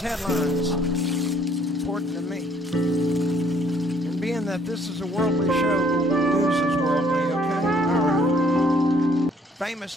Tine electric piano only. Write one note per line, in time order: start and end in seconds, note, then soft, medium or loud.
0.27 2.68 F3 medium
0.27 2.69 C4 medium
0.27 2.69 D4 medium
0.27 2.70 A4 medium
2.72 5.14 F3 medium
2.72 5.14 C4 medium
2.72 5.14 D4 medium
2.72 5.15 A4 medium
5.18 5.40 F3 medium
5.18 5.40 C4 medium
5.18 5.40 D4 medium
5.18 5.41 A4 loud
5.48 5.89 F3 medium
5.48 5.89 C4 medium
5.48 5.90 D4 medium
5.48 5.90 E4 medium
6.10 6.91 F3 medium
6.10 6.91 C4 medium
6.10 6.91 D4 medium
6.10 6.91 A4 medium
7.63 7.85 F3 medium
7.63 7.85 C4 medium
7.63 7.85 D4 medium
7.63 7.85 F4 medium
7.93 8.34 F3 medium
7.93 8.34 C4 medium
7.93 8.34 D4 medium
7.93 8.35 A4 medium
8.55 9.29 F3 medium
8.55 9.29 C4 medium
8.55 9.29 D4 medium
8.55 9.29 G4 medium